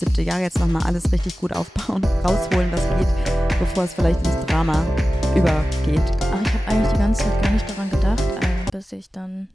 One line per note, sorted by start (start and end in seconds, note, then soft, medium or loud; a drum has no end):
0.06 kick loud
0.06 tambourine medium
0.31 open hi-hat loud
0.31 tambourine medium
0.44 closed hi-hat soft
0.55 kick loud
0.55 snare loud
0.55 tambourine medium
0.68 snare soft
0.80 kick medium
0.80 open hi-hat medium
0.80 tambourine medium
1.05 kick loud
1.05 tambourine medium
1.19 snare soft
1.29 open hi-hat loud
1.29 tambourine medium
1.42 closed hi-hat soft
1.54 snare medium
1.54 tambourine medium
1.78 snare soft
1.78 open hi-hat medium
1.78 tambourine medium
2.03 2.26 E1 loud
2.03 2.17 E3 medium
2.03 2.17 E4 medium
2.03 2.17 G4 medium
2.03 2.17 B4 medium
2.03 2.17 D5 loud
2.03 kick loud
2.03 tambourine medium
2.28 2.39 E1 loud
2.28 2.41 E3 medium
2.28 2.41 E4 medium
2.28 2.41 G4 medium
2.28 2.41 B4 medium
2.28 2.41 E5 medium
2.28 open hi-hat loud
2.28 tambourine medium
2.41 snare soft
2.52 kick loud
2.52 snare loud
2.52 clap loud
2.52 tambourine medium
2.77 2.88 E1 loud
2.77 2.88 E3 medium
2.77 2.88 E4 medium
2.77 2.88 G4 medium
2.77 2.88 B4 medium
2.77 2.88 D5 medium
2.77 snare soft
2.77 open hi-hat medium
2.77 tambourine medium
2.90 3.24 E1 medium
2.90 3.23 E3 medium
2.90 3.23 E4 medium
2.90 3.23 G4 medium
2.90 3.23 B4 medium
2.90 3.23 D5 medium
3.02 kick loud
3.02 tambourine medium
3.26 3.72 E1 medium
3.26 3.74 E3 medium
3.26 3.74 E4 medium
3.26 3.74 G4 medium
3.26 3.74 B4 medium
3.26 3.74 D5 medium
3.26 clap medium
3.26 open hi-hat loud
3.26 tambourine medium
3.50 kick loud
3.50 snare loud
3.50 clap loud
3.50 tambourine medium
3.64 snare medium
3.75 open hi-hat medium
3.99 4.22 C2 medium
3.99 4.13 C3 medium
3.99 4.13 E4 medium
3.99 4.13 A4 medium
3.99 4.13 C5 medium
3.99 4.13 D5 loud
3.99 kick loud
3.99 tambourine medium
4.24 4.35 C2 loud
4.24 4.38 C3 medium
4.24 4.38 E4 medium
4.24 4.38 A4 medium
4.24 4.38 C5 medium
4.24 4.38 E5 medium
4.24 open hi-hat loud
4.24 tambourine medium
4.38 closed hi-hat soft
4.49 kick loud
4.49 snare loud
4.49 clap loud
4.49 tambourine medium
4.63 snare soft
4.74 4.84 C2 loud
4.74 4.85 C3 medium
4.74 4.85 E4 medium
4.74 4.85 A4 medium
4.74 4.85 C5 medium
4.74 4.85 D5 medium
4.74 kick medium
4.74 open hi-hat loud
4.74 tambourine medium
4.87 5.21 C2 medium
4.87 5.20 C3 medium
4.87 5.20 E4 medium
4.87 5.20 A4 medium
4.87 5.20 C5 medium
4.87 5.20 D5 medium
4.98 kick loud
4.98 clap medium
4.98 tambourine medium
5.12 snare soft
5.23 5.94 C2 loud
5.23 5.94 C3 medium
5.23 5.94 E4 medium
5.23 5.94 A4 medium
5.23 5.94 C5 medium
5.23 5.94 D5 loud
5.23 open hi-hat loud
5.23 tambourine medium
5.37 closed hi-hat soft
5.47 kick loud
5.47 snare loud
5.47 clap loud
5.47 tambourine medium
5.61 closed hi-hat soft
5.72 snare soft
5.72 open hi-hat loud
5.72 tambourine medium
5.96 6.19 F1 medium
5.96 6.10 F3 medium
5.96 6.10 F4 medium
5.96 6.10 G4 medium
5.96 6.10 A4 medium
5.96 6.10 E5 loud
5.96 kick loud
5.96 tambourine medium
6.21 6.32 F1 loud
6.21 6.35 F3 medium
6.21 6.35 F4 medium
6.21 6.35 G4 medium
6.21 6.35 A4 medium
6.21 6.35 F5 medium
6.21 open hi-hat loud
6.21 tambourine medium
6.35 snare soft
6.45 kick loud
6.45 snare loud
6.45 clap loud
6.45 tambourine medium
6.70 6.81 F1 loud
6.70 6.82 F3 medium
6.70 6.82 F4 medium
6.70 6.82 G4 medium
6.70 6.82 A4 medium
6.70 6.82 E5 medium
6.70 snare soft
6.70 open hi-hat medium
6.70 tambourine medium
6.84 7.17 F1 medium
6.84 7.17 F3 medium
6.84 7.17 F4 medium
6.84 7.17 G4 medium
6.84 7.17 A4 medium
6.84 7.17 E5 medium
6.95 kick loud
6.95 tambourine medium
7.19 7.65 F1 medium
7.19 7.67 F3 medium
7.19 7.67 F4 medium
7.19 7.67 G4 medium
7.19 7.67 A4 medium
7.19 7.67 D5 medium
7.19 clap medium
7.19 open hi-hat loud
7.19 tambourine medium
7.44 kick loud
7.44 snare loud
7.44 clap loud
7.44 tambourine medium
7.57 snare medium
7.69 open hi-hat medium
7.93 8.16 G1 medium
7.93 8.07 G3 medium
7.93 8.07 F4 medium
7.93 8.07 G4 medium
7.93 8.07 C5 medium
7.93 8.07 D5 loud
7.93 kick loud
7.93 tambourine medium
8.18 8.29 G1 medium
8.18 8.31 G3 medium
8.18 8.31 F4 medium
8.18 8.31 G4 medium
8.18 8.31 C5 medium
8.18 8.31 E5 medium
8.18 open hi-hat loud
8.18 tambourine medium
8.32 closed hi-hat soft
8.42 kick loud
8.42 snare loud
8.42 clap loud
8.42 tambourine medium
8.56 snare soft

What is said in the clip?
siebte Jahr jetzt nochmal alles richtig gut aufbauen, rausholen, was geht, bevor es vielleicht ins Drama übergeht. Ach, ich habe eigentlich die ganze Zeit gar nicht daran gedacht, äh, bis ich dann